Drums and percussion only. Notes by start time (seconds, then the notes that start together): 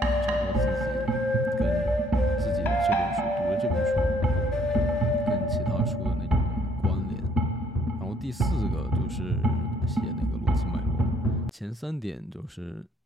0.02 taiko rim, taiko, taiko high, high woodblock
0.28 taiko rim, taiko high
0.42 taiko high
0.54 taiko, taiko mid, taiko high, high woodblock
0.68 high woodblock
0.81 taiko high, high woodblock
0.95 taiko high
1.08 taiko mid, taiko high, high woodblock
1.34 taiko mid, taiko high
1.47 taiko high, high woodblock
1.60 taiko, taiko high, high woodblock
1.86 taiko, high woodblock
1.99 taiko high
2.12 taiko, taiko low-mid, taiko high, high woodblock
2.26 taiko low-mid
2.39 taiko low-mid, taiko high
2.53 taiko low-mid, taiko high
2.64 taiko rim, taiko, taiko high, high woodblock
2.79 high woodblock
2.92 taiko rim, taiko high, high woodblock
3.05 taiko high
3.18 taiko high, high woodblock
3.44 taiko high
3.57 taiko high
3.70 taiko low-mid, taiko high, high woodblock
3.96 taiko, taiko low-mid, high woodblock
4.10 taiko high
4.22 taiko, taiko low-mid, taiko mid, taiko high, high woodblock
4.36 taiko low-mid, taiko mid
4.63 taiko high
4.74 taiko, taiko low-mid, taiko mid, taiko high, high woodblock
4.89 high woodblock
5.01 taiko low-mid, taiko mid, taiko high, high woodblock
5.14 taiko high
5.27 taiko low-mid, taiko mid, taiko high, high woodblock
5.40 taiko low-mid, taiko mid
5.53 taiko low-mid, taiko mid, taiko high
5.66 taiko low-mid, taiko mid, taiko high, high woodblock
5.79 taiko low-mid, taiko mid, taiko high, high woodblock
6.05 taiko, taiko high, high woodblock
6.18 taiko high
6.31 taiko, taiko low-mid, taiko mid, taiko high, high woodblock
6.45 taiko high
6.57 taiko high
6.71 taiko high
6.84 taiko low-mid, taiko mid, taiko high, high woodblock
6.98 taiko high
7.10 taiko high
7.23 taiko low-mid, taiko mid, taiko high
7.36 taiko low-mid, taiko mid, taiko high, high woodblock
7.49 taiko high
7.62 taiko high
7.75 taiko low-mid, taiko mid, taiko high
7.88 taiko high, high woodblock
8.01 taiko high
8.14 taiko high
8.27 taiko high
8.40 taiko, taiko low-mid, taiko mid, taiko high, high woodblock
8.53 taiko high
8.66 taiko high
8.80 taiko high
8.92 taiko low-mid, taiko mid, taiko high, high woodblock
9.06 taiko high
9.18 taiko high
9.30 taiko low-mid, taiko mid, taiko high
9.43 taiko low-mid, taiko mid, taiko high, high woodblock
9.59 taiko high
9.71 taiko high
9.82 taiko low-mid, taiko mid, taiko high
9.96 taiko high, high woodblock
10.10 taiko high
10.21 taiko, taiko high
10.36 taiko high
10.47 taiko, taiko low-mid, taiko mid, taiko high, high woodblock
10.61 taiko high
10.75 taiko high
10.86 taiko low-mid, taiko mid, taiko high
10.99 taiko low-mid, taiko mid, taiko high, high woodblock
11.13 taiko high
11.25 taiko low-mid, taiko mid, taiko high
11.38 taiko high